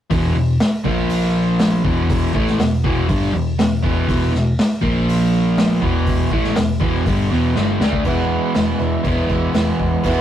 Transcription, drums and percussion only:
0.11 kick, open hi-hat
0.60 snare, open hi-hat
0.85 kick
1.10 open hi-hat
1.59 snare, open hi-hat
1.85 kick
2.10 kick, open hi-hat
2.35 kick
2.47 snare
2.59 snare, open hi-hat
2.84 kick
3.09 kick, open hi-hat
3.59 snare, open hi-hat
3.84 kick
4.09 kick, open hi-hat
4.35 snare
4.59 snare, open hi-hat
4.83 kick
5.09 open hi-hat
5.58 snare, open hi-hat
5.82 kick
6.07 kick, open hi-hat
6.31 kick
6.44 snare
6.56 snare, open hi-hat
6.81 kick
7.06 kick, open hi-hat
7.56 snare
7.81 snare
7.93 kick
8.05 kick, open hi-hat
8.55 snare, open hi-hat
9.04 kick, open hi-hat
9.29 kick
9.54 snare, open hi-hat
9.79 kick
10.04 kick, open hi-hat

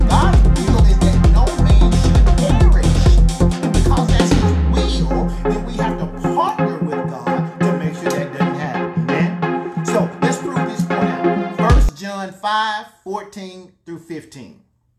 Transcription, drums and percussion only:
0.10 closed hi-hat, open hi-hat
0.22 closed hi-hat
0.33 kick, snare, closed hi-hat, mid tom
0.45 closed hi-hat
0.56 closed hi-hat, mid tom, open hi-hat
0.67 closed hi-hat, mid tom
0.78 kick, closed hi-hat
0.90 closed hi-hat
1.01 closed hi-hat, open hi-hat
1.13 snare, closed hi-hat
1.24 kick, snare, closed hi-hat
1.36 closed hi-hat
1.47 snare, closed hi-hat, open hi-hat
1.58 closed hi-hat
1.70 kick, closed hi-hat
1.81 closed hi-hat, mid tom
1.91 snare, closed hi-hat, open hi-hat
2.04 snare, closed hi-hat
2.15 kick, snare, closed hi-hat, mid tom
2.26 snare, closed hi-hat
2.38 closed hi-hat, mid tom, open hi-hat
2.49 closed hi-hat, mid tom
2.60 kick, closed hi-hat
2.72 closed hi-hat
2.83 snare, closed hi-hat, open hi-hat
2.89 snare, closed hi-hat
2.95 snare, closed hi-hat
3.01 snare, closed hi-hat
3.06 kick, snare, closed hi-hat
3.18 closed hi-hat
3.29 closed hi-hat, open hi-hat
3.40 closed hi-hat
3.51 snare, closed hi-hat
3.63 closed hi-hat, mid tom
3.74 snare, closed hi-hat, open hi-hat
3.86 closed hi-hat
3.97 closed hi-hat, mid tom
4.09 snare, closed hi-hat
4.20 snare, mid tom, open hi-hat
4.31 snare, closed hi-hat, mid tom
11.70 kick, snare, closed hi-hat
11.81 closed hi-hat

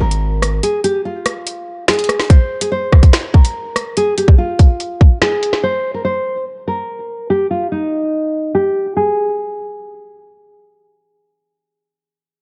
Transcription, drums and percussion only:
0.11 closed hi-hat
0.42 cross-stick, closed hi-hat
0.63 closed hi-hat
0.84 closed hi-hat
1.26 cross-stick, closed hi-hat
1.47 closed hi-hat
1.88 finger snap, snare, closed hi-hat
1.94 closed hi-hat
1.99 closed hi-hat
2.04 closed hi-hat
2.09 cross-stick, closed hi-hat
2.20 snare
2.30 kick, closed hi-hat
2.61 closed hi-hat
2.93 kick, cross-stick
3.03 kick, closed hi-hat
3.13 finger snap, snare, closed hi-hat
3.34 kick
3.45 closed hi-hat
3.76 cross-stick, closed hi-hat
3.97 closed hi-hat
4.18 closed hi-hat
4.28 kick
4.59 kick, closed hi-hat
4.80 closed hi-hat
5.01 kick
5.22 finger snap, snare, closed hi-hat
5.43 closed hi-hat
5.53 snare

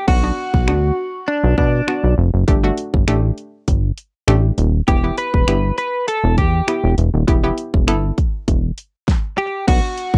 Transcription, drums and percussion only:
0.08 kick, crash
0.54 kick
0.68 finger snap
1.58 kick
1.88 finger snap
2.48 kick, closed hi-hat
2.77 closed hi-hat
2.94 kick
3.08 finger snap, closed hi-hat
3.38 closed hi-hat
3.68 kick, closed hi-hat
3.98 closed hi-hat
4.28 finger snap, closed hi-hat
4.58 closed hi-hat
4.88 kick, closed hi-hat
5.18 closed hi-hat
5.34 kick
5.48 finger snap, closed hi-hat
5.78 closed hi-hat
6.08 closed hi-hat
6.38 kick, closed hi-hat
6.68 finger snap, closed hi-hat
6.98 closed hi-hat
7.28 kick, closed hi-hat
7.58 closed hi-hat
7.74 kick
7.88 finger snap, closed hi-hat
8.18 kick, closed hi-hat
8.48 kick, closed hi-hat
8.78 closed hi-hat
9.08 kick, snare
9.68 kick, closed hi-hat, crash
9.98 closed hi-hat
10.14 kick

